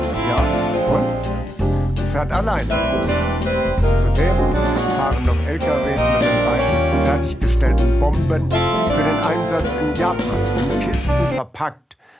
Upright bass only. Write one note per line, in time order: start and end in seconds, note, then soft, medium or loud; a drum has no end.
0.00 0.11 D2 medium
0.14 0.83 A1 medium
0.86 1.43 A#1 medium
1.47 muted upright bass stroke soft
1.59 2.28 F1 medium
2.32 2.77 A1 medium
2.81 2.92 B1 medium
2.92 3.04 G#1 medium
3.04 3.61 E1 medium
3.65 3.77 E1 medium
3.77 4.47 F1 loud
4.51 5.07 A#1 medium
5.12 muted upright bass stroke soft
5.24 5.80 D#2 medium
5.83 5.95 D2 medium
5.96 6.65 A#1 medium
6.69 7.25 D#2 medium
7.29 7.40 C#2 medium
7.42 8.10 A#1 medium
8.13 8.70 F1 loud
8.73 muted upright bass stroke soft
8.87 9.56 A1 medium
9.59 9.93 D2 loud
9.95 10.29 A1 medium
10.32 11.01 G1 medium
11.05 11.27 C2 medium
11.29 muted upright bass stroke soft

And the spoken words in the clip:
ja, und? Und fährt alleine los. Zudem fahren noch LKWs mit den beiden fertiggestellten Bomben für den Einsatz in Japan in Kisten verpackt